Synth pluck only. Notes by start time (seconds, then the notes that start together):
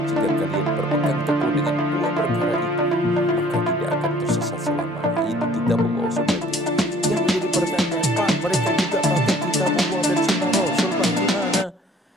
0.16 D4
0.29 E4
0.54 D4
0.66 E4
0.91 D4
1.04 E4
1.29 D4
1.41 E4
1.66 D4
1.79 E4
2.04 D4
2.16 E4
2.41 D4
2.54 E4
2.79 D4
2.91 E4
3.16 D4
3.29 E4
3.54 D4
3.66 E4
3.91 D4
4.04 E4
4.29 D4
4.41 E4
4.66 D4
4.79 E4
5.04 D4
5.16 E4
5.41 D4
5.66 A#4
5.79 A4
6.04 A4
6.16 D4
6.29 D4
6.41 E4
6.66 D4
6.79 E4
7.04 D4
7.17 E4
7.41 D4
7.54 E4
7.79 D4
7.91 E4
8.16 D4
8.29 E4
8.54 D4
8.66 E4
8.91 D4
9.04 E4
9.29 D4
9.41 E4
9.66 D4
9.79 E4
10.04 D4
10.16 E4
10.41 D4
10.53 E4
10.79 D4
10.91 E4
11.16 D4
11.29 E4
11.54 D4